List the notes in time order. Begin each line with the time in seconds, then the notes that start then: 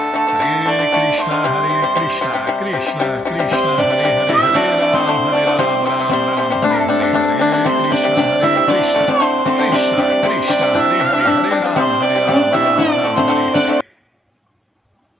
Already playing: A3 A4
0.13 D3 A3 A4
0.27 D3 A3
0.40 D3 A3
0.66 D3 A3
0.70 D5
0.79 D3 A3
0.92 D3 A3
1.18 D3 A3 C5
1.31 D3 A3
1.44 C3 G3
1.69 C3 G3
1.82 C3 G3
1.95 C3 G3
2.21 C3 G3
2.34 C3 G3
2.47 C3 G3
2.73 C3 G3
2.87 C3 G3
3.00 C3 G3
3.25 C3 G3
3.39 C3 G3
3.51 C3 G3 C4 C5
3.78 C3 G3 D4 D5
3.90 C3 G3
4.03 C3 G3
4.29 C3 G3 E4 E5
4.42 C3 G3
4.48 E4
4.55 D3 A3 D4 D5
4.80 D3 A3
4.93 D3 A3 C4 C5
5.07 D3 A3
5.33 D3 A3 D5
5.46 D3 A3
5.58 C3 G3 C4 C5
5.85 C3 G3 C5
5.99 C3 G3
6.09 C3 C4 C5
6.13 G3
6.37 C3 G3 C5
6.50 C3 G3 C4
6.62 G3 A3 D4 A4
6.88 G3 D4
7.01 G3 D4
7.13 G3 A3 D4
7.39 G3 D4
7.52 G3 D4
7.65 C3 G3 C4 C5
7.91 C3 G3 D4 D5
8.04 C3 G3
8.17 C3 G3 D4
8.43 C3 G3 E4 E5
8.56 C3 G3
8.64 D4 E5
8.68 D3 A3 D5
8.94 D3 A3
9.00 D4
9.08 D3 A3 C4 C5
9.20 D3 A3
9.45 D3 A3 C4 C5
9.59 D3 A3
9.72 C3 G3 D4
9.76 D5
9.97 C3 G3 D4 D5
10.10 C3 G3
10.23 C3 G3 C4
10.28 C5
10.48 C3 G3 D4 D5
10.61 C3 G3
10.74 G3 D4 E4
10.79 E5
10.99 G3 D4
11.13 G3 D4
11.25 G3 D4
11.51 G3 D4
11.64 G3 D4
11.76 C3 G3 C4 C5
12.02 C3 G3 D5
12.15 C3 G3
12.27 C3 G3 D4 D5
12.53 C3 G3 E4 E5
12.65 C3 G3
12.78 D3 A3 D4 D5
13.03 D3 A3
13.15 D3 A3 C4 C5
13.28 D3 A3
13.54 D3 A3 D4 D5
13.68 D3 A3 D5